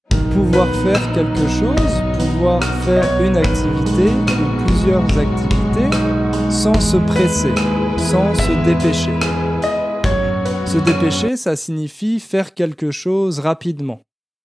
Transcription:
0.10 B1 D#3 F#3 B3 D#4, kick, closed hi-hat
0.53 B3 B4, closed hi-hat
0.74 A#1, closed hi-hat
0.94 D#4, cross-stick, closed hi-hat
1.36 B1 B3, closed hi-hat
1.77 B1 F#3 D#5, kick, closed hi-hat
2.19 B3, closed hi-hat
2.61 F#4, cross-stick, closed hi-hat
2.82 closed hi-hat
2.96 D#5
3.02 B1 B3 C#5, closed hi-hat
3.42 B1 D#3 G#3 B3 F#4 B4, kick, closed hi-hat
3.86 G#3, closed hi-hat
4.07 A#1, closed hi-hat
4.27 B3, cross-stick, closed hi-hat
4.68 B1 G#3, kick, closed hi-hat
5.09 B1 F#3, kick, closed hi-hat
5.51 G#3, kick, closed hi-hat
5.91 D#4, cross-stick, closed hi-hat
6.33 G#3, closed hi-hat
6.74 E2 G#3 E4 G#4 B4, kick, closed hi-hat
7.16 E4 B4, closed hi-hat
7.36 D#2
7.56 G#4, cross-stick, closed hi-hat
7.97 E2 E4, closed hi-hat
8.39 E2 B3 E5, kick, closed hi-hat
8.80 E4, closed hi-hat
9.21 G#4, cross-stick, closed hi-hat
9.62 E4 D#5, closed hi-hat
10.04 F#2 F#3 B3 C#4 F#4 C#5, kick, closed hi-hat
10.45 B4, closed hi-hat
10.67 F#2, closed hi-hat
10.87 C#4, cross-stick, closed hi-hat

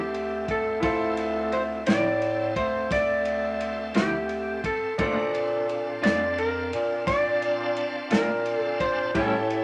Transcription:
Already playing: D2 C4 G4 A4 C5
0.14 ride
0.48 A4, kick, ride
0.80 D2 C4 E4 F4 A4 C5, kick, ride
1.17 ride
1.52 C5, ride
1.86 A2 D3 F3 C4 E4 D5, snare, ride
2.22 ride
2.56 D2 C5, kick, ride
2.91 D2 D5, kick, snare, ride
3.25 ride
3.61 ride
3.94 D2 D3 F3 C4 E4 G4, snare, ride
4.29 ride
4.64 A4, kick, ride
4.98 A#2 D#3 A3 A#3 D4 F4 F#4 A4 C5 A5, kick, ride
5.33 C4 D4 F4 A5, ride
5.69 ride
6.02 F2 A#2 A3 D4 F4 D5, snare, ride
6.38 A#4, ride
6.73 A#2, ride
7.07 A#2 D5, kick, snare, ride
7.42 ride
7.77 ride
8.11 A#2 A3 D4 F4 A#4, snare, ride
8.46 ride
8.57 A4
8.80 C5, kick, ride
9.14 A2 G3 C#4 E4 G4 A4, kick, ride
9.50 ride

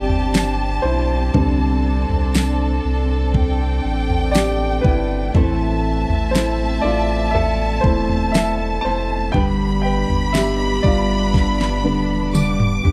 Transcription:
Already playing: G1 D3 G3 C4 D4 G4 D5 E5 A5
0.09 floor tom
0.34 snare, tambourine
0.82 B1 E4 C5
1.34 C2 D3 G3 C4 A4, kick, floor tom
2.09 C2, floor tom
2.34 snare, tambourine
2.85 C2
3.34 G5, kick, floor tom
3.85 A1
4.10 floor tom
4.31 G4 D5, tambourine
4.36 snare
4.81 G1 E4 B4, kick
5.33 A1 A2 E3 A3 C4 E4 A4 E5 A5, kick, floor tom
6.09 A1, floor tom
6.31 A3 C4 E4 C5
6.35 E4 A4, snare, tambourine
6.81 A1 E4 F4 A4 D5
6.86 A3 C4
7.31 A4 E5, floor tom
7.81 E1 E3 A3 C4 E4 C5, kick
8.09 floor tom
8.32 A3 C4 E4 A4 E5, snare, tambourine
8.37 A4
8.81 F1 A4 C5 A5
8.86 A3 C4 E4
9.32 G1 G2 D3 G3 B3 D4 B4 G5 B5, kick, floor tom
9.36 G4
9.82 B4 G5
10.09 G1, floor tom
10.33 G3 B3 D4 G4 E5, snare, tambourine
10.37 G4
10.83 G1 B3 D4 F4 G4 D5, kick
10.87 G3
11.34 kick, snare
11.61 snare
11.84 E1 D3 G3 B3
12.33 G3 B3 D4 G4 D6, mid tom, tambourine
12.60 mid tom
12.84 B1 G3 B3 D4 G4, floor tom

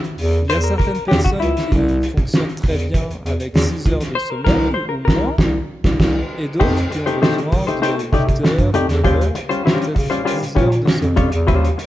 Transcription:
0.04 closed hi-hat
0.18 E2, open hi-hat
0.34 closed hi-hat
0.50 E2 C5, closed hi-hat
0.64 A#4
0.78 A#4, kick, closed hi-hat
0.95 closed hi-hat
1.08 E2 G4, snare
1.24 F#4, kick
1.40 C#2 E4, closed hi-hat
1.57 snare, closed hi-hat
1.72 C2, kick, closed hi-hat
1.88 closed hi-hat
2.03 closed hi-hat
2.17 kick, closed hi-hat
2.34 snare
2.49 closed hi-hat
2.63 E2, kick, open hi-hat
2.79 closed hi-hat
2.94 kick, closed hi-hat
3.09 E2, closed hi-hat
3.24 E2, closed hi-hat
3.40 closed hi-hat
3.54 E2, snare
3.70 closed hi-hat
3.86 C#2, kick, closed hi-hat
4.01 snare, closed hi-hat
4.15 C5
4.30 A#4
4.45 C2 A#4, kick, snare, crash
4.74 C5
4.89 A#4
5.05 C2 A#4, kick, snare
5.38 C2, kick, snare
5.84 C2, kick, snare
6.00 C2, kick, snare, crash
6.60 F2 A3 D#4 G4 C5, kick, crash
6.78 closed hi-hat
6.90 muted clean electric guitar stroke, closed hi-hat
7.06 D#3 A3 D#4 G4 C5, closed hi-hat
7.22 A3 D#4 G4 C5, snare
7.38 D#3, closed hi-hat
7.52 D#3, muted clean electric guitar stroke, kick, open hi-hat
7.67 A3 D#4 G4 C5, closed hi-hat
7.82 A3 D#4 G4 C5, closed hi-hat
7.97 C3, muted clean electric guitar stroke, closed hi-hat
8.12 C3 A3 D#4 G4 D5, kick, closed hi-hat
8.28 muted clean electric guitar stroke, kick, closed hi-hat
8.44 muted clean electric guitar stroke, snare
8.59 G2, kick, closed hi-hat
8.74 F2 A3 D#4 G4 D5, closed hi-hat
8.89 E2, muted clean electric guitar stroke, snare, closed hi-hat
9.04 D#2 G3 C#4 F4 C5, kick, closed hi-hat
9.21 closed hi-hat
9.35 muted clean electric guitar stroke, closed hi-hat
9.49 C#3 G3 C#4 F4 C5, closed hi-hat
9.65 G3 C#4 F4 C5, snare
9.80 C#3, closed hi-hat
9.95 C#3, muted clean electric guitar stroke, kick, open hi-hat
10.10 G3 C#4 F4 C5, closed hi-hat
10.25 G3 C#4 F4 C5, closed hi-hat
10.40 A#2, muted clean electric guitar stroke, closed hi-hat
10.55 A#2 G3 C#4 F4 C#5, kick, closed hi-hat
10.70 muted clean electric guitar stroke, closed hi-hat
10.85 muted clean electric guitar stroke, snare
11.02 F2, closed hi-hat
11.16 F2 G3 C#4 F4 C#5, kick, closed hi-hat
11.31 E2, muted clean electric guitar stroke, closed hi-hat
11.47 D#2 G3 C#4 F4 C5, kick, closed hi-hat
11.65 closed hi-hat
11.78 muted clean electric guitar stroke, closed hi-hat

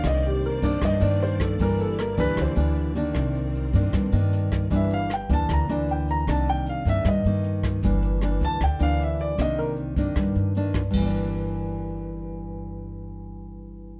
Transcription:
Already playing: D#3 A#3 D4 D5
0.04 C2 C3 A#3 C5 D#5, kick, cross-stick, closed hi-hat
0.24 G4, closed hi-hat
0.44 A#4, closed hi-hat
0.62 G2 D#3 A#3 D4 D5, kick, closed hi-hat
0.82 G2 D#5, kick, cross-stick, closed hi-hat
1.00 G2 D#3 A#3 D4 D5, closed hi-hat
1.20 C5, closed hi-hat
1.40 A4, kick, cross-stick, closed hi-hat
1.59 G1 G2 E3 A#3 D4 E4 G4 A#4, kick, closed hi-hat
1.80 A4, closed hi-hat
1.99 A#4, cross-stick, closed hi-hat
2.17 D2 E3 A#3 D4 B4, kick, closed hi-hat
2.37 D2 D3, kick, cross-stick, closed hi-hat
2.42 C5
2.56 D2 E3 A#3 D4, closed hi-hat
2.76 closed hi-hat
2.95 D#3 A#3 D4, closed hi-hat
3.15 C2 C3 C4 A#4, kick, cross-stick, closed hi-hat
3.35 closed hi-hat
3.54 closed hi-hat
3.73 G2 D#3 A#3 D4, kick, closed hi-hat
3.93 G2, kick, cross-stick, closed hi-hat
4.12 G2 D#3 A#3 D4, closed hi-hat
4.33 closed hi-hat
4.52 kick, cross-stick, closed hi-hat
4.70 G1 G2 E3 A#3 D4, kick, closed hi-hat
4.75 E5
4.91 F5, closed hi-hat
5.10 G5, cross-stick, closed hi-hat
5.29 D2 E3 A#3 D4 A5, kick, closed hi-hat
5.49 D2 D3, kick, cross-stick, closed hi-hat
5.53 A#5
5.69 D2 E3 A#3 D4 D5, closed hi-hat
5.89 G5, closed hi-hat
6.08 A#5, closed hi-hat
6.27 C2 C3 D#3 A#3 D4 A5, kick, cross-stick, closed hi-hat
6.47 G5, closed hi-hat
6.66 F5, closed hi-hat
6.85 G2 D#3 A#3 D4 E5, kick, closed hi-hat
7.05 G2 D#5, kick, cross-stick, closed hi-hat
7.24 G2 D#3 A#3, closed hi-hat
7.44 closed hi-hat
7.63 kick, cross-stick, closed hi-hat
7.83 G1 G2 E3 A#3 D4, kick, closed hi-hat
8.02 closed hi-hat
8.21 E3 A#3 D4, cross-stick, closed hi-hat
8.41 D2 A5, kick, closed hi-hat
8.60 D2 D3 G5, kick, cross-stick, closed hi-hat
8.79 D2 E3 A#3 D4 F5, closed hi-hat
9.00 E5, closed hi-hat
9.19 D5, closed hi-hat
9.38 C2 C3 D#3 A#3 D4 D#5, kick, cross-stick, closed hi-hat
9.58 A#4, closed hi-hat
9.77 closed hi-hat
9.96 G2 D#3 A#3 D4, kick, closed hi-hat
10.16 G2, kick, cross-stick, closed hi-hat
10.35 G2, closed hi-hat
10.55 D#3 A#3 D4, closed hi-hat
10.74 kick, cross-stick, closed hi-hat
10.91 G1 G2, kick, crash
10.97 E3
11.02 A#3
11.06 D4

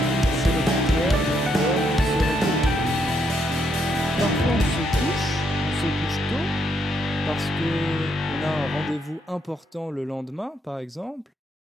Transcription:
Already playing: C3 G3 G4 E5
0.00 C2 E3 G3 C4 E4, open hi-hat
0.23 C2 G3, kick, open hi-hat
0.45 C2 G4, kick, open hi-hat
0.66 C2 C3 G3 C4 E4, snare, open hi-hat
0.70 E4
0.88 E2 E3 G3 C4 E4, kick, open hi-hat
1.10 D2 D3 E3 A3 E4 D5, kick, open hi-hat
1.22 snare
1.32 D2 E4, open hi-hat
1.46 F#5
1.53 D2 D3 E3 A3 E4, snare, open hi-hat
1.74 D2 D3 E3 A3 E4 G5, open hi-hat
1.97 D2 A3 A5, kick, open hi-hat
2.19 D2 E4 A5, kick, open hi-hat
2.40 D#2 D3 E3 A3 D4 E4, snare, open hi-hat
2.62 E1 E2 E3 G3 B3 E4, kick, open hi-hat
2.66 G5
2.84 E1 E2 E3 G3 B3 E4, open hi-hat
3.07 E1 E4, open hi-hat
3.28 E1 E3 G3 B3, open hi-hat
3.32 E4
3.50 E1 E3 G3 B3 E4, open hi-hat
3.72 E1 G3, open hi-hat
3.94 E1 E4, open hi-hat
4.15 E1 E3 G3 B3 E4, snare
4.28 high tom
4.36 G1 E3 G3 B3 E4, mid tom
4.50 floor tom
4.57 G1 G2 D3 G3 B3, kick, ride
4.62 B3 D4 G4
4.91 G1 G2 D3 G3 B3 D4, kick, ride
4.96 D4 G4

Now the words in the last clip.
C'est le contraire du verbe se réveiller. Parfois on se couche, on se couche tôt, parce que on a un rendez-vous important le lendemain, par exemple,